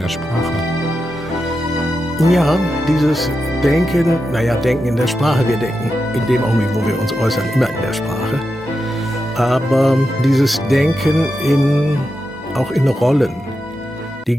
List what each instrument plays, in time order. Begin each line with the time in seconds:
Already playing: double bass section E1, cello section E2, grand piano E2, timpani E2, french horn section E3 D4, clarinet G4, oboe G4, flute D5, violin section G5
0.34 double bass section E1, cello section E2, viola section E3 B3, grand piano D4 E4 B4, violin section D4 G4, flute E5
0.81 viola section E3 B3, violin section D4 G4, flute B4
1.29 double bass section E1, cello section E2, viola section E3 B3, grand piano D4 E4 B4, violin section D4 G4 B5, clarinet B4, flute B4, oboe B4
1.77 viola section E3 B3, violin section D4 G4
2.22 grand piano C2, double bass section C2, cello section C3, viola section E3 C4, violin section C4 E4 A5, clarinet A4, oboe A4, flute C5
2.70 viola section E3 C4, violin section C4 E4
3.16 double bass section C2, cello section C3, viola section E3 B4, violin section C4 E4 G5, grand piano C4 E4 B4, clarinet G4, oboe G4, flute E5
3.62 viola section E3 B4, violin section C4 E4
4.08 double bass section C2, cello section C3, viola section E3 B4, violin section C4 E4, grand piano C4 E4 B4, flute D5
4.53 viola section E3 B4, violin section C4 E4
4.99 double bass section A1, grand piano A2, cello section A2, french horn section E3 C4, viola section E3 C4, violin section C4 E4 A5, clarinet A4, oboe A4, flute C5
5.44 viola section E3 B4, violin section C4 E4, flute F5
5.89 double bass section A1, cello section A2, viola section E3 B4, grand piano C4 E4 B4, violin section C4 E4 B5, clarinet B4, oboe B4, flute E5
6.36 viola section E3 B4, violin section C4 E4, flute D5
6.81 double bass section A1, cello section A2, viola section E3 C4, violin section C4 E4 C6, grand piano C4 E4 C5, clarinet C5, oboe C5, flute C5
7.28 viola section E3 C4, violin section C4 E4, flute E5
7.74 double bass section A1, grand piano A2, cello section A2, french horn section E3 A3, viola section E3 B4, violin section C4 E4 A5, clarinet A4, oboe A4, flute D5
8.19 viola section E3 C4, violin section C4 E4, flute C5
8.67 double bass section A1, cello section A2, viola section E3 B4, violin section C4 E4 B5, grand piano C4 E4 B4, clarinet B4, oboe B4, flute B4
9.13 viola section E3 B4, violin section C4 E4, flute D5
9.60 double bass section A1, cello section A2, viola section E3 C4, grand piano C4 E4 C5, violin section C4 E4 C6, clarinet C5, oboe C5, flute C5
10.08 viola section E3 C4, violin section C4 E4, flute A4
10.53 double bass section G1, grand piano G2, cello section G2, viola section F3 B3, french horn section F3, violin section D4 G4 D6, flute B4, clarinet D5, oboe D5
11.00 viola section F3 D4, violin section D4 G4, flute C5
11.47 double bass section G1, cello section G2, viola section F3 B3, grand piano D4 F4 B4, violin section D4 G4, flute D5
11.94 viola section F3 B3, violin section D4 G4 B5, oboe B4, clarinet B4
12.44 double bass section G1, cello section G2, viola section F3 B3, violin section D4 G4, grand piano D4 F4 B4, flute E5
12.94 viola section F3 B3, violin section D4 G4, flute F5
13.46 double bass section A1, cello section A2, grand piano A2, viola section E3 A3, french horn section E3 B3, violin section B3 E4 B5, oboe B4, clarinet B4, flute E5
13.98 viola section E3 A3, violin section B3 E4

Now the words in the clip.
der Sprache. Ja, dieses Denken, naja, Denken in der Sprache, wir denken in dem Augenblick, wo wir uns äußern, immer in der Sprache. Aber dieses Denken in, auch in Rollen, die